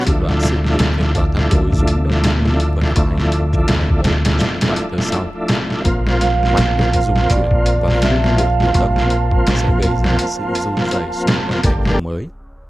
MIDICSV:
0, 0, Header, 1, 6, 480
1, 0, Start_track
1, 0, Tempo, 722892
1, 46, Time_signature, 4, 2, 24, 8
1, 7965, End_track
2, 0, Start_track
2, 0, Title_t, "Ambient pad"
2, 0, Program_c, 0, 92
2, 3892, Note_on_c, 0, 81, 82
2, 7965, Note_off_c, 0, 81, 0
2, 7965, End_track
3, 0, Start_track
3, 0, Title_t, "Vibraphone"
3, 0, Program_c, 1, 11
3, 4125, Note_on_c, 1, 77, 101
3, 4850, Note_on_c, 1, 74, 98
3, 4867, Note_off_c, 1, 77, 0
3, 5333, Note_on_c, 1, 76, 93
3, 5342, Note_off_c, 1, 74, 0
3, 5572, Note_on_c, 1, 77, 83
3, 5576, Note_off_c, 1, 76, 0
3, 7462, Note_off_c, 1, 77, 0
3, 7965, End_track
4, 0, Start_track
4, 0, Title_t, "Tonewheel organ"
4, 0, Program_c, 2, 16
4, 39, Note_on_c, 2, 53, 91
4, 49, Note_on_c, 2, 57, 78
4, 56, Note_on_c, 2, 62, 81
4, 64, Note_on_c, 2, 64, 97
4, 738, Note_off_c, 2, 53, 0
4, 743, Note_off_c, 2, 57, 0
4, 747, Note_off_c, 2, 62, 0
4, 751, Note_off_c, 2, 64, 0
4, 760, Note_on_c, 2, 53, 71
4, 768, Note_on_c, 2, 57, 71
4, 775, Note_on_c, 2, 62, 69
4, 783, Note_on_c, 2, 64, 82
4, 1939, Note_off_c, 2, 53, 0
4, 1943, Note_off_c, 2, 57, 0
4, 1946, Note_off_c, 2, 62, 0
4, 1950, Note_off_c, 2, 64, 0
4, 1958, Note_on_c, 2, 53, 85
4, 1966, Note_on_c, 2, 57, 79
4, 1974, Note_on_c, 2, 62, 75
4, 1979, Note_on_c, 2, 64, 93
4, 2658, Note_off_c, 2, 53, 0
4, 2662, Note_off_c, 2, 57, 0
4, 2666, Note_off_c, 2, 62, 0
4, 2668, Note_off_c, 2, 64, 0
4, 2680, Note_on_c, 2, 53, 71
4, 2689, Note_on_c, 2, 57, 68
4, 2698, Note_on_c, 2, 62, 63
4, 2705, Note_on_c, 2, 64, 79
4, 3515, Note_off_c, 2, 53, 0
4, 3519, Note_off_c, 2, 57, 0
4, 3524, Note_off_c, 2, 62, 0
4, 3527, Note_off_c, 2, 64, 0
4, 3547, Note_on_c, 2, 53, 75
4, 3552, Note_on_c, 2, 57, 64
4, 3556, Note_on_c, 2, 62, 62
4, 3559, Note_on_c, 2, 64, 77
4, 3863, Note_off_c, 2, 53, 0
4, 3865, Note_off_c, 2, 57, 0
4, 3867, Note_off_c, 2, 62, 0
4, 3869, Note_off_c, 2, 64, 0
4, 3879, Note_on_c, 2, 53, 83
4, 3886, Note_on_c, 2, 58, 78
4, 3896, Note_on_c, 2, 60, 83
4, 3903, Note_on_c, 2, 65, 91
4, 4578, Note_off_c, 2, 53, 0
4, 4582, Note_off_c, 2, 58, 0
4, 4587, Note_off_c, 2, 60, 0
4, 4590, Note_off_c, 2, 65, 0
4, 4600, Note_on_c, 2, 53, 75
4, 4608, Note_on_c, 2, 58, 69
4, 4617, Note_on_c, 2, 60, 67
4, 4623, Note_on_c, 2, 65, 78
4, 5779, Note_off_c, 2, 53, 0
4, 5783, Note_off_c, 2, 58, 0
4, 5787, Note_off_c, 2, 60, 0
4, 5791, Note_off_c, 2, 65, 0
4, 5796, Note_on_c, 2, 53, 94
4, 5806, Note_on_c, 2, 58, 84
4, 5813, Note_on_c, 2, 60, 80
4, 5820, Note_on_c, 2, 65, 94
4, 6497, Note_off_c, 2, 53, 0
4, 6502, Note_off_c, 2, 58, 0
4, 6505, Note_off_c, 2, 60, 0
4, 6509, Note_off_c, 2, 65, 0
4, 6519, Note_on_c, 2, 53, 72
4, 6527, Note_on_c, 2, 58, 67
4, 6534, Note_on_c, 2, 60, 67
4, 6544, Note_on_c, 2, 65, 76
4, 7698, Note_off_c, 2, 53, 0
4, 7703, Note_off_c, 2, 58, 0
4, 7706, Note_off_c, 2, 60, 0
4, 7711, Note_off_c, 2, 65, 0
4, 7722, Note_on_c, 2, 57, 90
4, 7731, Note_on_c, 2, 58, 82
4, 7738, Note_on_c, 2, 62, 78
4, 7746, Note_on_c, 2, 67, 104
4, 7965, Note_off_c, 2, 57, 0
4, 7965, Note_off_c, 2, 58, 0
4, 7965, Note_off_c, 2, 62, 0
4, 7965, Note_off_c, 2, 67, 0
4, 7965, End_track
5, 0, Start_track
5, 0, Title_t, "Fingered electric bass"
5, 0, Program_c, 3, 33
5, 45, Note_on_c, 3, 38, 94
5, 506, Note_off_c, 3, 38, 0
5, 528, Note_on_c, 3, 38, 82
5, 988, Note_off_c, 3, 38, 0
5, 1005, Note_on_c, 3, 38, 83
5, 1946, Note_off_c, 3, 38, 0
5, 1965, Note_on_c, 3, 38, 93
5, 2426, Note_off_c, 3, 38, 0
5, 2450, Note_on_c, 3, 38, 83
5, 2909, Note_off_c, 3, 38, 0
5, 3885, Note_on_c, 3, 34, 96
5, 4346, Note_off_c, 3, 34, 0
5, 4369, Note_on_c, 3, 34, 83
5, 4828, Note_off_c, 3, 34, 0
5, 4847, Note_on_c, 3, 34, 81
5, 5787, Note_off_c, 3, 34, 0
5, 5807, Note_on_c, 3, 34, 94
5, 6267, Note_off_c, 3, 34, 0
5, 6288, Note_on_c, 3, 34, 83
5, 6748, Note_off_c, 3, 34, 0
5, 7727, Note_on_c, 3, 31, 99
5, 7965, Note_off_c, 3, 31, 0
5, 7965, End_track
6, 0, Start_track
6, 0, Title_t, "Drums"
6, 44, Note_on_c, 9, 36, 103
6, 44, Note_on_c, 9, 42, 83
6, 110, Note_off_c, 9, 42, 0
6, 111, Note_off_c, 9, 36, 0
6, 190, Note_on_c, 9, 38, 47
6, 256, Note_off_c, 9, 38, 0
6, 283, Note_on_c, 9, 42, 61
6, 289, Note_on_c, 9, 38, 51
6, 350, Note_off_c, 9, 42, 0
6, 355, Note_off_c, 9, 38, 0
6, 428, Note_on_c, 9, 38, 38
6, 494, Note_off_c, 9, 38, 0
6, 524, Note_on_c, 9, 42, 87
6, 530, Note_on_c, 9, 38, 116
6, 591, Note_off_c, 9, 42, 0
6, 596, Note_off_c, 9, 38, 0
6, 669, Note_on_c, 9, 38, 50
6, 735, Note_off_c, 9, 38, 0
6, 764, Note_on_c, 9, 36, 87
6, 764, Note_on_c, 9, 42, 64
6, 830, Note_off_c, 9, 42, 0
6, 831, Note_off_c, 9, 36, 0
6, 909, Note_on_c, 9, 38, 49
6, 976, Note_off_c, 9, 38, 0
6, 1003, Note_on_c, 9, 42, 87
6, 1004, Note_on_c, 9, 36, 107
6, 1070, Note_off_c, 9, 42, 0
6, 1071, Note_off_c, 9, 36, 0
6, 1144, Note_on_c, 9, 36, 96
6, 1210, Note_off_c, 9, 36, 0
6, 1245, Note_on_c, 9, 42, 66
6, 1311, Note_off_c, 9, 42, 0
6, 1392, Note_on_c, 9, 38, 39
6, 1458, Note_off_c, 9, 38, 0
6, 1485, Note_on_c, 9, 42, 84
6, 1490, Note_on_c, 9, 38, 105
6, 1551, Note_off_c, 9, 42, 0
6, 1557, Note_off_c, 9, 38, 0
6, 1630, Note_on_c, 9, 38, 43
6, 1696, Note_off_c, 9, 38, 0
6, 1725, Note_on_c, 9, 42, 57
6, 1792, Note_off_c, 9, 42, 0
6, 1869, Note_on_c, 9, 38, 42
6, 1936, Note_off_c, 9, 38, 0
6, 1964, Note_on_c, 9, 42, 80
6, 1965, Note_on_c, 9, 36, 105
6, 2031, Note_off_c, 9, 36, 0
6, 2031, Note_off_c, 9, 42, 0
6, 2109, Note_on_c, 9, 38, 38
6, 2175, Note_off_c, 9, 38, 0
6, 2204, Note_on_c, 9, 42, 60
6, 2271, Note_off_c, 9, 42, 0
6, 2344, Note_on_c, 9, 36, 82
6, 2411, Note_off_c, 9, 36, 0
6, 2442, Note_on_c, 9, 42, 83
6, 2448, Note_on_c, 9, 38, 114
6, 2509, Note_off_c, 9, 42, 0
6, 2514, Note_off_c, 9, 38, 0
6, 2584, Note_on_c, 9, 36, 91
6, 2650, Note_off_c, 9, 36, 0
6, 2683, Note_on_c, 9, 42, 71
6, 2689, Note_on_c, 9, 38, 96
6, 2750, Note_off_c, 9, 42, 0
6, 2755, Note_off_c, 9, 38, 0
6, 2821, Note_on_c, 9, 42, 78
6, 2826, Note_on_c, 9, 38, 99
6, 2888, Note_off_c, 9, 42, 0
6, 2893, Note_off_c, 9, 38, 0
6, 2925, Note_on_c, 9, 42, 76
6, 2930, Note_on_c, 9, 38, 99
6, 2991, Note_off_c, 9, 42, 0
6, 2996, Note_off_c, 9, 38, 0
6, 3063, Note_on_c, 9, 42, 79
6, 3068, Note_on_c, 9, 38, 105
6, 3129, Note_off_c, 9, 42, 0
6, 3134, Note_off_c, 9, 38, 0
6, 3163, Note_on_c, 9, 42, 61
6, 3229, Note_off_c, 9, 42, 0
6, 3307, Note_on_c, 9, 38, 54
6, 3374, Note_off_c, 9, 38, 0
6, 3401, Note_on_c, 9, 42, 81
6, 3467, Note_off_c, 9, 42, 0
6, 3641, Note_on_c, 9, 42, 59
6, 3646, Note_on_c, 9, 38, 103
6, 3707, Note_off_c, 9, 42, 0
6, 3713, Note_off_c, 9, 38, 0
6, 3786, Note_on_c, 9, 38, 43
6, 3853, Note_off_c, 9, 38, 0
6, 3884, Note_on_c, 9, 36, 102
6, 3884, Note_on_c, 9, 42, 85
6, 3950, Note_off_c, 9, 42, 0
6, 3951, Note_off_c, 9, 36, 0
6, 4028, Note_on_c, 9, 38, 46
6, 4094, Note_off_c, 9, 38, 0
6, 4124, Note_on_c, 9, 42, 61
6, 4129, Note_on_c, 9, 38, 48
6, 4190, Note_off_c, 9, 42, 0
6, 4196, Note_off_c, 9, 38, 0
6, 4270, Note_on_c, 9, 38, 38
6, 4336, Note_off_c, 9, 38, 0
6, 4365, Note_on_c, 9, 42, 84
6, 4370, Note_on_c, 9, 38, 109
6, 4431, Note_off_c, 9, 42, 0
6, 4436, Note_off_c, 9, 38, 0
6, 4509, Note_on_c, 9, 38, 49
6, 4576, Note_off_c, 9, 38, 0
6, 4604, Note_on_c, 9, 42, 65
6, 4605, Note_on_c, 9, 36, 90
6, 4671, Note_off_c, 9, 36, 0
6, 4671, Note_off_c, 9, 42, 0
6, 4752, Note_on_c, 9, 38, 48
6, 4818, Note_off_c, 9, 38, 0
6, 4845, Note_on_c, 9, 36, 103
6, 4845, Note_on_c, 9, 42, 80
6, 4911, Note_off_c, 9, 36, 0
6, 4911, Note_off_c, 9, 42, 0
6, 4985, Note_on_c, 9, 36, 97
6, 5051, Note_off_c, 9, 36, 0
6, 5085, Note_on_c, 9, 42, 64
6, 5152, Note_off_c, 9, 42, 0
6, 5231, Note_on_c, 9, 38, 36
6, 5297, Note_off_c, 9, 38, 0
6, 5325, Note_on_c, 9, 42, 77
6, 5330, Note_on_c, 9, 38, 111
6, 5391, Note_off_c, 9, 42, 0
6, 5396, Note_off_c, 9, 38, 0
6, 5472, Note_on_c, 9, 38, 46
6, 5539, Note_off_c, 9, 38, 0
6, 5567, Note_on_c, 9, 42, 62
6, 5633, Note_off_c, 9, 42, 0
6, 5711, Note_on_c, 9, 38, 43
6, 5778, Note_off_c, 9, 38, 0
6, 5805, Note_on_c, 9, 36, 104
6, 5806, Note_on_c, 9, 42, 78
6, 5872, Note_off_c, 9, 36, 0
6, 5872, Note_off_c, 9, 42, 0
6, 5950, Note_on_c, 9, 38, 39
6, 6017, Note_off_c, 9, 38, 0
6, 6044, Note_on_c, 9, 42, 61
6, 6110, Note_off_c, 9, 42, 0
6, 6184, Note_on_c, 9, 36, 83
6, 6251, Note_off_c, 9, 36, 0
6, 6285, Note_on_c, 9, 42, 81
6, 6291, Note_on_c, 9, 38, 114
6, 6352, Note_off_c, 9, 42, 0
6, 6357, Note_off_c, 9, 38, 0
6, 6424, Note_on_c, 9, 36, 96
6, 6491, Note_off_c, 9, 36, 0
6, 6523, Note_on_c, 9, 42, 65
6, 6525, Note_on_c, 9, 36, 86
6, 6590, Note_off_c, 9, 42, 0
6, 6591, Note_off_c, 9, 36, 0
6, 6668, Note_on_c, 9, 38, 52
6, 6735, Note_off_c, 9, 38, 0
6, 6765, Note_on_c, 9, 42, 84
6, 6831, Note_off_c, 9, 42, 0
6, 7006, Note_on_c, 9, 42, 67
6, 7072, Note_off_c, 9, 42, 0
6, 7151, Note_on_c, 9, 38, 50
6, 7217, Note_off_c, 9, 38, 0
6, 7245, Note_on_c, 9, 42, 80
6, 7312, Note_off_c, 9, 42, 0
6, 7485, Note_on_c, 9, 42, 59
6, 7490, Note_on_c, 9, 38, 109
6, 7551, Note_off_c, 9, 42, 0
6, 7557, Note_off_c, 9, 38, 0
6, 7630, Note_on_c, 9, 38, 41
6, 7697, Note_off_c, 9, 38, 0
6, 7726, Note_on_c, 9, 36, 106
6, 7726, Note_on_c, 9, 42, 82
6, 7792, Note_off_c, 9, 36, 0
6, 7792, Note_off_c, 9, 42, 0
6, 7871, Note_on_c, 9, 38, 46
6, 7938, Note_off_c, 9, 38, 0
6, 7965, End_track
0, 0, End_of_file